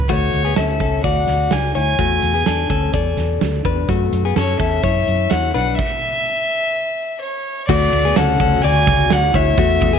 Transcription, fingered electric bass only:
0.09 D2
0.34 D2
0.57 D2
0.80 C#2
1.04 D2
1.28 D2
1.52 C#2
1.76 D2
1.99 E2
2.23 E2
2.47 E2
2.70 D2
2.94 E2
3.18 E2
3.42 D2
3.65 E2
3.89 F#2
4.13 F#2
4.36 F#2
4.60 E2
4.84 F#2
5.08 F#2
5.31 E2
5.55 B1
7.69 D2
7.93 D2
8.17 D2
8.40 D2
8.64 D2
8.87 C#2
9.11 D2
9.34 D2
9.58 E2
9.82 E2

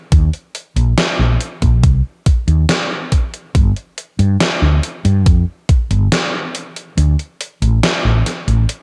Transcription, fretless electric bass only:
0.12 D#2
0.76 A#1
1.19 A#1
1.62 A#1
1.84 C2
2.48 D#2
3.55 G1
4.19 G2
4.62 D2
5.05 G2
5.26 F2
5.91 G1
6.97 D2
7.62 A1
8.05 A1
8.48 A1

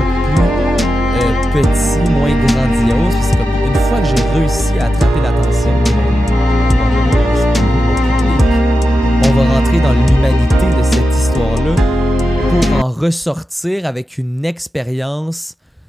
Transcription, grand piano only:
Already playing: G#3 C4 F4 G#4
0.36 G#3 C4 F4 A#4
1.63 G2 A#3 D4 D#4 G4
3.74 A#3 D4 D#4 G4
5.01 A#2 A#3 D4 F4 G#4
7.12 A#3 D4 F4 G#4
8.39 C3 A#3 C4 D#4 G4
10.50 A#3 C4 D#4 A#4
11.77 G#3 C4 F4 G#4

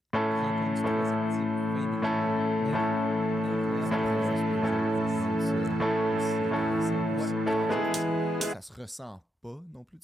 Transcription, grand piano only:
0.13 A2 A3 C#4 E4 A4
0.84 A2 A3 C#4 E4 A4
2.02 A2 A3 C#4 E4 A4
2.73 A2 A3 C#4 E4 A4
3.91 A2 A3 C#4 E4 A4
4.62 A2 A3 C#4 E4 A4
5.80 A2 A3 C#4 E4 A4
6.51 A2 A3 C#4 E4 A4
7.46 A3 C#4 E4 A4
7.69 G#3 B3 E4 G#4
8.40 G#3 B3 E4 G#4

